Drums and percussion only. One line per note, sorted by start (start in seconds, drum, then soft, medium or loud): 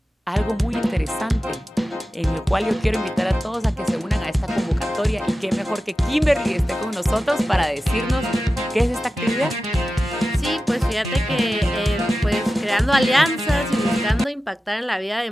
0.36 kick medium
0.36 closed hi-hat medium
0.36 closed hi-hat soft
0.50 closed hi-hat soft
0.59 kick medium
0.59 closed hi-hat medium
0.73 snare soft
0.73 closed hi-hat soft
0.83 snare loud
0.83 closed hi-hat soft
0.83 closed hi-hat medium
0.97 kick medium
1.06 closed hi-hat medium
1.20 closed hi-hat soft
1.30 kick loud
1.30 closed hi-hat soft
1.30 closed hi-hat medium
1.43 closed hi-hat soft
1.53 closed hi-hat medium
1.67 closed hi-hat soft
1.77 snare loud
1.77 closed hi-hat soft
1.77 closed hi-hat medium
1.90 closed hi-hat soft
2.00 closed hi-hat medium
2.14 closed hi-hat soft
2.24 kick medium
2.24 closed hi-hat soft
2.24 closed hi-hat medium
2.37 closed hi-hat soft
2.47 kick medium
2.47 closed hi-hat medium
2.47 open hi-hat medium
2.61 closed hi-hat soft
2.71 snare loud
2.71 closed hi-hat soft
2.71 closed hi-hat medium
2.84 kick medium
2.94 closed hi-hat medium
3.07 closed hi-hat soft
3.17 snare medium
3.17 closed hi-hat soft
3.17 closed hi-hat medium
3.31 kick medium
3.31 closed hi-hat soft
3.41 closed hi-hat medium
3.54 closed hi-hat soft
3.64 kick medium
3.64 closed hi-hat soft
3.64 closed hi-hat medium
3.88 snare loud
3.88 closed hi-hat medium
4.01 closed hi-hat soft
4.11 kick medium
4.11 closed hi-hat soft
4.11 closed hi-hat medium
4.24 closed hi-hat soft
4.34 kick medium
4.34 closed hi-hat medium
4.48 snare soft
4.48 closed hi-hat soft
4.58 snare loud
4.58 closed hi-hat soft
4.58 closed hi-hat medium
4.71 kick medium
4.82 closed hi-hat medium
4.95 closed hi-hat soft
5.04 kick medium
5.04 closed hi-hat medium
5.04 closed hi-hat soft
5.18 closed hi-hat soft
5.28 snare medium
5.28 closed hi-hat medium
5.42 closed hi-hat soft
5.51 snare loud
5.51 closed hi-hat medium
5.51 closed hi-hat soft
5.65 closed hi-hat soft
5.75 closed hi-hat medium
5.89 closed hi-hat soft
5.99 kick loud
5.99 closed hi-hat medium
5.99 closed hi-hat soft
6.12 closed hi-hat soft
6.22 kick medium
6.22 closed hi-hat medium
6.22 open hi-hat medium
6.36 closed hi-hat soft
6.45 snare loud
6.45 closed hi-hat medium
6.45 closed hi-hat soft
6.59 kick loud
6.69 closed hi-hat medium
6.83 closed hi-hat soft
6.93 closed hi-hat medium
6.93 closed hi-hat soft
7.06 kick medium
7.06 closed hi-hat soft
7.15 snare soft
7.15 closed hi-hat medium
7.30 closed hi-hat soft
7.39 snare medium
7.39 closed hi-hat medium
7.39 closed hi-hat soft
7.53 kick medium
7.63 closed hi-hat medium
7.76 closed hi-hat soft
7.86 kick loud
7.86 closed hi-hat soft
7.86 closed hi-hat medium
8.00 closed hi-hat soft
8.10 kick medium
8.10 closed hi-hat medium
8.23 snare soft
8.23 closed hi-hat soft
8.33 snare loud
8.33 closed hi-hat medium
8.33 closed hi-hat soft
8.47 kick loud
8.57 closed hi-hat medium
8.70 closed hi-hat soft
8.80 kick loud
8.80 closed hi-hat soft
8.80 closed hi-hat medium
8.94 closed hi-hat soft
9.04 closed hi-hat medium
9.17 closed hi-hat soft
9.27 snare loud
9.27 closed hi-hat soft
9.27 closed hi-hat medium
9.40 closed hi-hat soft
9.50 closed hi-hat medium
9.64 closed hi-hat soft
9.74 kick loud
9.74 closed hi-hat medium
9.74 closed hi-hat soft
9.88 closed hi-hat soft
9.97 kick medium
9.97 closed hi-hat medium
9.97 open hi-hat medium
10.11 closed hi-hat soft
10.21 snare loud
10.21 closed hi-hat medium
10.21 closed hi-hat soft
10.34 kick medium
10.44 closed hi-hat medium
10.58 closed hi-hat soft
10.67 snare loud
10.67 closed hi-hat medium
10.67 closed hi-hat soft
10.81 kick medium
10.81 closed hi-hat soft
10.91 closed hi-hat medium
11.05 closed hi-hat soft
11.15 kick medium
11.15 closed hi-hat medium
11.15 closed hi-hat soft
11.38 snare loud
11.38 closed hi-hat medium
11.52 closed hi-hat soft
11.62 kick loud
11.62 closed hi-hat medium
11.62 closed hi-hat soft
11.76 closed hi-hat soft
11.86 kick medium
11.86 closed hi-hat medium
11.98 snare soft
11.98 closed hi-hat soft
12.09 snare loud
12.09 closed hi-hat soft
12.09 closed hi-hat medium
12.22 kick loud
12.32 snare medium
12.32 closed hi-hat medium
12.45 snare loud
12.45 closed hi-hat medium
12.45 closed hi-hat soft
12.55 snare medium
12.55 closed hi-hat medium
12.55 closed hi-hat soft
12.68 closed hi-hat medium
12.68 closed hi-hat soft
12.79 kick medium
12.79 closed hi-hat medium
12.92 snare soft
12.92 closed hi-hat soft
13.02 snare loud
13.02 closed hi-hat soft
13.02 closed hi-hat medium
13.16 closed hi-hat soft
13.26 closed hi-hat medium
13.39 closed hi-hat soft
13.49 kick loud
13.49 closed hi-hat soft
13.49 closed hi-hat medium
13.63 closed hi-hat soft
13.73 snare medium
13.73 closed hi-hat medium
13.79 snare medium
13.79 closed hi-hat medium
13.85 snare medium
13.85 closed hi-hat medium
13.85 closed hi-hat soft
13.91 snare medium
13.91 closed hi-hat medium
13.95 snare loud
13.95 closed hi-hat medium
13.95 closed hi-hat soft
14.09 kick medium
14.09 closed hi-hat soft
14.19 snare loud
14.19 closed hi-hat medium